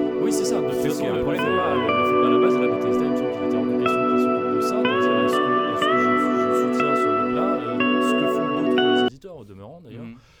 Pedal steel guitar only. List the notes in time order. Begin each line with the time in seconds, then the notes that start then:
Already playing: D5
1.39 C#5
1.89 D5
3.86 E5
4.85 C#5
5.33 D5
5.82 E5
6.80 E5
7.80 C#5
8.78 F#5